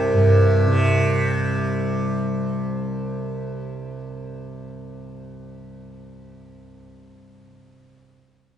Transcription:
Already playing: C2 G2 C3 C4
0.13 G2
0.67 C3

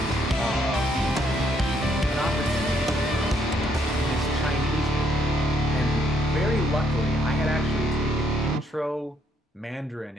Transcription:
Already playing: D2 A2 D3 A3 F4
0.09 D1 D2 A2 D3, snare
0.29 C2 C3 G3 C4 E4 G4 C5 E5, kick, crash
0.52 C2 C3 G3 C4 F5
0.73 C2 C3 G3 C4 G5, open hi-hat
0.94 E1 C3 G3 C4 E4 G4 C5
1.16 C2 C3 G3 C4 F5, snare, open hi-hat
1.26 E5
1.38 C2 C3 G3 C4
1.59 C2 C3 G3 C4 G5, kick, open hi-hat
1.82 E1 C3 G3 C4 D5
2.03 D1 D2 A2 D3 A3 F4, kick, open hi-hat
2.24 D1 D2 A2 D3
2.45 D1 D2 A2 D3, open hi-hat
2.67 F1 D2 A2 D3 A3 F4
2.88 D1 D2 A2 D3, snare, open hi-hat
3.10 D1 D2 A2 D3
3.31 D1 D2 A2 D3, kick, snare
3.52 D1 D2 A2 D3, mid tom
3.64 floor tom
3.73 D1 D2 A2 D3, snare, floor tom, open hi-hat
3.77 A3 F#4

